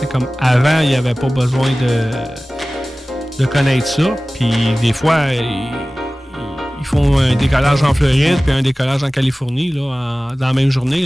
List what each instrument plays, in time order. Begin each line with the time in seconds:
0.10 analog synth bass C#3, closed hi-hat
0.20 analog synth bass C#2, grand piano C#4 D#4 F4 G#4 C5, closed hi-hat
0.34 closed hi-hat
0.44 analog synth bass C#3, open hi-hat
0.57 analog synth bass C#3, grand piano C#4 D#4 F4 G#4 C5
0.68 analog synth bass C#2, clap, closed hi-hat
0.81 grand piano C#4 D#4 F4 G#4 C5, closed hi-hat
0.92 analog synth bass C#3, open hi-hat
1.05 analog synth bass C#3, closed hi-hat
1.16 analog synth bass A#1, grand piano B3 D4 F4 G#4 A#4, closed hi-hat
1.29 closed hi-hat
1.40 analog synth bass A#2, open hi-hat
1.53 analog synth bass A#2, grand piano B3 D4 F4 G#4 A#4, clap
1.64 analog synth bass A#1, clap, closed hi-hat
1.77 closed hi-hat
1.88 analog synth bass D#1, grand piano C#4 D#4 F4 G4 A#4, open hi-hat
2.01 analog synth bass D#1, closed hi-hat
2.12 analog synth bass D#2, grand piano C#4 D#4 F4 G4 A#4, closed hi-hat
2.25 closed hi-hat
2.36 analog synth bass D#1, open hi-hat
2.49 analog synth bass D#1, grand piano C#4 D#4 F4 G4 A#4, closed hi-hat
2.60 analog synth bass D#2, clap, closed hi-hat
2.73 grand piano C#4 D#4 F4 G4 A#4, closed hi-hat
2.84 analog synth bass D#1, open hi-hat
2.97 analog synth bass D#1, open hi-hat
3.08 analog synth bass G#1, grand piano C4 D#4 F4 G#4 C5, closed hi-hat
3.21 closed hi-hat
3.32 analog synth bass G#2, open hi-hat
3.45 analog synth bass G#2, grand piano C4 D#4 F4 G#4 A#4, closed hi-hat
3.56 analog synth bass G#1, clap, closed hi-hat
3.69 closed hi-hat
3.80 analog synth bass C#3, grand piano C#4 D#4 F4 G#4 C5, open hi-hat
3.93 analog synth bass C#3, closed hi-hat
4.04 analog synth bass C#2, grand piano C#4 D#4 F4 G#4 C5, closed hi-hat
4.17 closed hi-hat
4.28 analog synth bass C#3, open hi-hat
4.41 analog synth bass C#3, grand piano C#4 D#4 F4 G#4 C5
4.52 analog synth bass C#2, clap, closed hi-hat
4.65 grand piano C#4 D#4 F4 G#4 C5, closed hi-hat
4.76 analog synth bass C#3, open hi-hat
4.89 analog synth bass C#3, closed hi-hat
5.00 grand piano B3 D4 F4 G#4 A#4
5.37 grand piano B3 D4 F4 G#4 A#4
5.72 grand piano C#4 D#4 F4 G4 A#4
5.96 grand piano C#4 D#4 F4 G4 A#4
6.33 grand piano C#4 D#4 F4 G4 A#4
6.57 grand piano C#4 D#4 F4 G4 A#4
6.92 analog synth bass G#1, grand piano C4 D#4 F4 G#4 C5, kick, closed hi-hat, shaker
7.06 closed hi-hat
7.17 analog synth bass G#2, open hi-hat, shaker
7.29 analog synth bass G#2, grand piano C4 D#4 F4 G#4 A#4, closed hi-hat, shaker
7.41 analog synth bass G#1, kick, clap, closed hi-hat, shaker
7.54 closed hi-hat
7.64 analog synth bass C#3, grand piano C#4 D#4 F4 G#4 C5, open hi-hat, shaker
7.78 analog synth bass C#3, closed hi-hat, shaker
7.88 analog synth bass C#2, grand piano C#4 D#4 F4 G#4 C5, kick, clap, closed hi-hat, shaker
8.02 closed hi-hat
8.12 analog synth bass C#3, open hi-hat, shaker
8.25 analog synth bass C#3, grand piano C#4 D#4 F4 G#4 C5, shaker
8.37 analog synth bass C#2, kick, clap, closed hi-hat, shaker
8.49 grand piano C#4 D#4 F4 G#4 C5, closed hi-hat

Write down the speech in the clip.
Comme avant, il n'y avait pas besoin de, connaître ça. Puis des fois, ils, font un décollage en Floride puis un décollage en Californie là, dans la même journée.